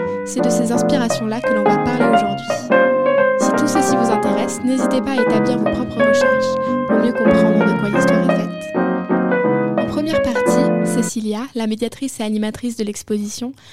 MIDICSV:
0, 0, Header, 1, 4, 480
1, 0, Start_track
1, 0, Key_signature, -4, "major"
1, 0, Tempo, 347423
1, 65, Time_signature, 3, 2, 24, 8
1, 15334, End_track
2, 0, Start_track
2, 0, Title_t, "Grand piano"
2, 0, Program_c, 0, 0
2, 0, Note_on_c, 0, 71, 65
2, 348, Note_off_c, 0, 71, 0
2, 520, Note_on_c, 0, 53, 50
2, 524, Note_on_c, 0, 57, 48
2, 535, Note_on_c, 0, 59, 42
2, 541, Note_on_c, 0, 62, 58
2, 807, Note_off_c, 0, 53, 0
2, 809, Note_off_c, 0, 57, 0
2, 814, Note_off_c, 0, 59, 0
2, 817, Note_off_c, 0, 62, 0
2, 1009, Note_on_c, 0, 53, 52
2, 1018, Note_on_c, 0, 59, 49
2, 1019, Note_on_c, 0, 57, 51
2, 1028, Note_on_c, 0, 62, 62
2, 1292, Note_off_c, 0, 53, 0
2, 1297, Note_off_c, 0, 57, 0
2, 1297, Note_off_c, 0, 59, 0
2, 1302, Note_off_c, 0, 62, 0
2, 1522, Note_on_c, 0, 75, 88
2, 1985, Note_on_c, 0, 72, 74
2, 2012, Note_off_c, 0, 75, 0
2, 2271, Note_off_c, 0, 72, 0
2, 2288, Note_on_c, 0, 68, 89
2, 2289, Note_on_c, 0, 51, 53
2, 2300, Note_on_c, 0, 58, 45
2, 2312, Note_on_c, 0, 60, 45
2, 2313, Note_on_c, 0, 63, 54
2, 2740, Note_off_c, 0, 68, 0
2, 2744, Note_off_c, 0, 51, 0
2, 2750, Note_off_c, 0, 58, 0
2, 2756, Note_off_c, 0, 60, 0
2, 2756, Note_off_c, 0, 63, 0
2, 2764, Note_on_c, 0, 70, 73
2, 2770, Note_on_c, 0, 55, 57
2, 2777, Note_on_c, 0, 58, 54
2, 2783, Note_on_c, 0, 65, 65
2, 2785, Note_on_c, 0, 61, 55
2, 2834, Note_off_c, 0, 70, 0
2, 2934, Note_off_c, 0, 55, 0
2, 2938, Note_off_c, 0, 58, 0
2, 2941, Note_off_c, 0, 65, 0
2, 2942, Note_off_c, 0, 61, 0
2, 2947, Note_on_c, 0, 77, 89
2, 3448, Note_off_c, 0, 77, 0
2, 3452, Note_on_c, 0, 75, 85
2, 3521, Note_off_c, 0, 75, 0
2, 3725, Note_on_c, 0, 55, 61
2, 3733, Note_on_c, 0, 58, 50
2, 3741, Note_on_c, 0, 61, 53
2, 3743, Note_on_c, 0, 65, 66
2, 3754, Note_on_c, 0, 72, 104
2, 3893, Note_off_c, 0, 55, 0
2, 3897, Note_off_c, 0, 58, 0
2, 3902, Note_off_c, 0, 61, 0
2, 3903, Note_off_c, 0, 65, 0
2, 4224, Note_on_c, 0, 73, 82
2, 4244, Note_off_c, 0, 72, 0
2, 4393, Note_on_c, 0, 72, 82
2, 4407, Note_off_c, 0, 73, 0
2, 4701, Note_on_c, 0, 55, 60
2, 4705, Note_on_c, 0, 58, 54
2, 4720, Note_on_c, 0, 60, 57
2, 4724, Note_on_c, 0, 63, 64
2, 4887, Note_on_c, 0, 70, 74
2, 4893, Note_off_c, 0, 72, 0
2, 5167, Note_off_c, 0, 70, 0
2, 5185, Note_on_c, 0, 67, 85
2, 5326, Note_off_c, 0, 55, 0
2, 5328, Note_off_c, 0, 58, 0
2, 5336, Note_off_c, 0, 60, 0
2, 5338, Note_off_c, 0, 63, 0
2, 5356, Note_on_c, 0, 55, 49
2, 5365, Note_on_c, 0, 58, 47
2, 5365, Note_on_c, 0, 60, 44
2, 5376, Note_on_c, 0, 65, 55
2, 5633, Note_off_c, 0, 55, 0
2, 5633, Note_off_c, 0, 67, 0
2, 5637, Note_off_c, 0, 60, 0
2, 5638, Note_off_c, 0, 58, 0
2, 5643, Note_off_c, 0, 65, 0
2, 5692, Note_on_c, 0, 68, 79
2, 5852, Note_on_c, 0, 55, 54
2, 5860, Note_on_c, 0, 58, 48
2, 5871, Note_on_c, 0, 60, 49
2, 5875, Note_on_c, 0, 63, 55
2, 6121, Note_off_c, 0, 55, 0
2, 6125, Note_off_c, 0, 58, 0
2, 6131, Note_off_c, 0, 60, 0
2, 6133, Note_off_c, 0, 63, 0
2, 6608, Note_on_c, 0, 55, 53
2, 6620, Note_on_c, 0, 58, 51
2, 6629, Note_on_c, 0, 60, 50
2, 6641, Note_on_c, 0, 63, 58
2, 6778, Note_off_c, 0, 55, 0
2, 6784, Note_off_c, 0, 58, 0
2, 6788, Note_off_c, 0, 60, 0
2, 6795, Note_off_c, 0, 63, 0
2, 7066, Note_off_c, 0, 68, 0
2, 7150, Note_on_c, 0, 71, 78
2, 7267, Note_on_c, 0, 52, 56
2, 7275, Note_on_c, 0, 56, 54
2, 7284, Note_on_c, 0, 59, 52
2, 7295, Note_on_c, 0, 63, 61
2, 7577, Note_off_c, 0, 71, 0
2, 7820, Note_on_c, 0, 75, 89
2, 7999, Note_off_c, 0, 52, 0
2, 8003, Note_off_c, 0, 56, 0
2, 8007, Note_off_c, 0, 59, 0
2, 8013, Note_off_c, 0, 63, 0
2, 8283, Note_on_c, 0, 73, 91
2, 8286, Note_off_c, 0, 75, 0
2, 8575, Note_off_c, 0, 73, 0
2, 8583, Note_on_c, 0, 72, 88
2, 9520, Note_on_c, 0, 55, 65
2, 9522, Note_on_c, 0, 57, 55
2, 9536, Note_on_c, 0, 60, 55
2, 9545, Note_on_c, 0, 63, 67
2, 9673, Note_off_c, 0, 55, 0
2, 9674, Note_off_c, 0, 57, 0
2, 9680, Note_off_c, 0, 60, 0
2, 9685, Note_off_c, 0, 63, 0
2, 9826, Note_off_c, 0, 72, 0
2, 9881, Note_on_c, 0, 72, 71
2, 9995, Note_off_c, 0, 72, 0
2, 10010, Note_on_c, 0, 56, 62
2, 10011, Note_on_c, 0, 53, 66
2, 10017, Note_on_c, 0, 57, 61
2, 10026, Note_on_c, 0, 61, 74
2, 10054, Note_on_c, 0, 73, 85
2, 10468, Note_off_c, 0, 73, 0
2, 10509, Note_on_c, 0, 70, 92
2, 10618, Note_off_c, 0, 56, 0
2, 10619, Note_off_c, 0, 53, 0
2, 10622, Note_off_c, 0, 57, 0
2, 10626, Note_off_c, 0, 61, 0
2, 10955, Note_on_c, 0, 53, 64
2, 10959, Note_on_c, 0, 56, 59
2, 10964, Note_on_c, 0, 60, 56
2, 10977, Note_on_c, 0, 61, 66
2, 10979, Note_off_c, 0, 70, 0
2, 10988, Note_on_c, 0, 72, 93
2, 11147, Note_off_c, 0, 72, 0
2, 11163, Note_on_c, 0, 73, 90
2, 11232, Note_off_c, 0, 73, 0
2, 11453, Note_on_c, 0, 75, 106
2, 11569, Note_off_c, 0, 53, 0
2, 11571, Note_off_c, 0, 56, 0
2, 11574, Note_off_c, 0, 60, 0
2, 11581, Note_off_c, 0, 61, 0
2, 12081, Note_on_c, 0, 54, 60
2, 12095, Note_on_c, 0, 58, 53
2, 12099, Note_on_c, 0, 60, 52
2, 12108, Note_on_c, 0, 63, 64
2, 12351, Note_off_c, 0, 54, 0
2, 12358, Note_off_c, 0, 58, 0
2, 12360, Note_off_c, 0, 60, 0
2, 12365, Note_off_c, 0, 63, 0
2, 12562, Note_on_c, 0, 54, 59
2, 12577, Note_on_c, 0, 58, 55
2, 12582, Note_on_c, 0, 60, 54
2, 12584, Note_on_c, 0, 63, 67
2, 12818, Note_off_c, 0, 75, 0
2, 12831, Note_off_c, 0, 54, 0
2, 12838, Note_off_c, 0, 58, 0
2, 12841, Note_off_c, 0, 60, 0
2, 12842, Note_off_c, 0, 63, 0
2, 12868, Note_on_c, 0, 71, 77
2, 13035, Note_on_c, 0, 52, 49
2, 13042, Note_on_c, 0, 56, 45
2, 13045, Note_on_c, 0, 59, 48
2, 13059, Note_on_c, 0, 63, 55
2, 13309, Note_off_c, 0, 71, 0
2, 13505, Note_on_c, 0, 75, 84
2, 13755, Note_off_c, 0, 52, 0
2, 13759, Note_off_c, 0, 56, 0
2, 13760, Note_off_c, 0, 59, 0
2, 13767, Note_off_c, 0, 63, 0
2, 13954, Note_off_c, 0, 75, 0
2, 13998, Note_on_c, 0, 73, 82
2, 14067, Note_off_c, 0, 73, 0
2, 14303, Note_on_c, 0, 71, 84
2, 14446, Note_on_c, 0, 53, 64
2, 14456, Note_on_c, 0, 57, 53
2, 14458, Note_on_c, 0, 59, 53
2, 14467, Note_on_c, 0, 62, 69
2, 15178, Note_off_c, 0, 53, 0
2, 15183, Note_off_c, 0, 57, 0
2, 15184, Note_off_c, 0, 59, 0
2, 15188, Note_off_c, 0, 62, 0
2, 15334, Note_off_c, 0, 71, 0
2, 15334, End_track
3, 0, Start_track
3, 0, Title_t, "Upright bass"
3, 0, Program_c, 1, 32
3, 55, Note_on_c, 1, 43, 74
3, 527, Note_off_c, 1, 43, 0
3, 546, Note_on_c, 1, 45, 80
3, 1014, Note_off_c, 1, 45, 0
3, 1022, Note_on_c, 1, 47, 72
3, 1493, Note_off_c, 1, 47, 0
3, 1508, Note_on_c, 1, 48, 70
3, 1977, Note_off_c, 1, 48, 0
3, 2001, Note_on_c, 1, 43, 78
3, 2464, Note_off_c, 1, 43, 0
3, 2477, Note_on_c, 1, 41, 81
3, 2932, Note_off_c, 1, 41, 0
3, 2940, Note_on_c, 1, 39, 76
3, 3099, Note_off_c, 1, 39, 0
3, 3099, Note_on_c, 1, 37, 53
3, 3250, Note_off_c, 1, 37, 0
3, 3259, Note_on_c, 1, 34, 54
3, 3413, Note_off_c, 1, 34, 0
3, 3421, Note_on_c, 1, 34, 82
3, 3595, Note_off_c, 1, 34, 0
3, 3595, Note_on_c, 1, 31, 50
3, 3747, Note_off_c, 1, 31, 0
3, 3755, Note_on_c, 1, 27, 55
3, 3902, Note_off_c, 1, 27, 0
3, 3910, Note_on_c, 1, 31, 73
3, 4377, Note_off_c, 1, 31, 0
3, 4386, Note_on_c, 1, 32, 75
3, 4852, Note_off_c, 1, 32, 0
3, 4860, Note_on_c, 1, 34, 85
3, 5329, Note_off_c, 1, 34, 0
3, 5338, Note_on_c, 1, 36, 81
3, 5817, Note_off_c, 1, 36, 0
3, 5834, Note_on_c, 1, 39, 78
3, 6305, Note_off_c, 1, 39, 0
3, 6318, Note_on_c, 1, 43, 80
3, 6787, Note_off_c, 1, 43, 0
3, 6808, Note_on_c, 1, 44, 78
3, 7272, Note_off_c, 1, 44, 0
3, 7286, Note_on_c, 1, 37, 75
3, 7743, Note_off_c, 1, 37, 0
3, 7752, Note_on_c, 1, 35, 83
3, 8224, Note_off_c, 1, 35, 0
3, 8240, Note_on_c, 1, 28, 79
3, 8708, Note_off_c, 1, 28, 0
3, 8715, Note_on_c, 1, 29, 74
3, 9185, Note_off_c, 1, 29, 0
3, 9203, Note_on_c, 1, 31, 88
3, 9485, Note_off_c, 1, 31, 0
3, 9681, Note_on_c, 1, 33, 84
3, 10147, Note_off_c, 1, 33, 0
3, 10162, Note_on_c, 1, 34, 76
3, 10627, Note_off_c, 1, 34, 0
3, 10651, Note_on_c, 1, 37, 85
3, 11111, Note_off_c, 1, 37, 0
3, 11121, Note_on_c, 1, 41, 83
3, 11585, Note_off_c, 1, 41, 0
3, 11600, Note_on_c, 1, 44, 76
3, 12064, Note_off_c, 1, 44, 0
3, 12078, Note_on_c, 1, 41, 81
3, 12542, Note_off_c, 1, 41, 0
3, 12549, Note_on_c, 1, 39, 77
3, 13016, Note_off_c, 1, 39, 0
3, 13030, Note_on_c, 1, 37, 77
3, 13496, Note_off_c, 1, 37, 0
3, 13507, Note_on_c, 1, 35, 85
3, 13974, Note_off_c, 1, 35, 0
3, 13980, Note_on_c, 1, 32, 83
3, 14450, Note_off_c, 1, 32, 0
3, 14457, Note_on_c, 1, 31, 82
3, 14927, Note_off_c, 1, 31, 0
3, 14943, Note_on_c, 1, 33, 85
3, 15334, Note_off_c, 1, 33, 0
3, 15334, End_track
4, 0, Start_track
4, 0, Title_t, "Muted upright bass strokes"
4, 9506, Note_on_c, 9, 29, 34
4, 9644, Note_off_c, 9, 29, 0
4, 15334, End_track
0, 0, End_of_file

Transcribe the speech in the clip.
C'est de ces inspirations-là que l'on va parler aujourd'hui. Si tout ceci vous intéresse, n'hésitez pas à établir vos propres recherches pour mieux comprendre de quoi l'histoire est faite. En première partie, Cécilia, la médiatrice et animatrice de l'exposition,